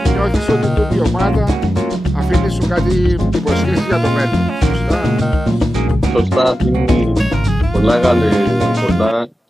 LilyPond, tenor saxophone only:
\new Staff \with { instrumentName = "Tenor saxophone" } { \time 4/4 \key bes \minor \tempo 4 = 105 bes8 aes8 ees8 r2 r8 | r2 bes16 des'16 ees'16 f'4 des'16 | bes8 aes8 ees8 r2 r8 | r8 des''16 bes'16 aes'16 f'2 ees'16 f'16 des'16 | }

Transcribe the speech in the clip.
νιώθεις ότι τούτη η ομάδα αφήνεις σου κάτι υποσχέσεις για το μέλλον. Σωστά; Σωστά, αφήνει πολλά, πολλά,